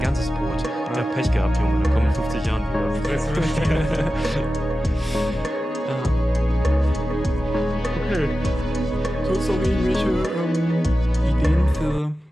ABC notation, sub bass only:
X:1
M:4/4
L:1/16
Q:"Swing 16ths" 1/4=100
K:Dbmix
V:1 name="Sub bass" clef=bass
E,,,3 E,,, z4 B,,,4 D,,2 E,,,2 | E,,,8 E,,,3 E,,,4- E,,,- | E,,,3 E,,, z4 B,,,4 D,,2 E,,,2 | E,,,8 E,,,3 E,,,4- E,,,- |
E,,,3 E,,, z4 B,,,4 D,,2 E,,,2 |]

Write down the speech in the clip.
ganzes Brot. Ja, Pech gehabt, Junge. Dann kommen in 50 Jahren wieder. Friss oder. Ja. Okay. Sonst noch irgendwelche ähm, Ideen für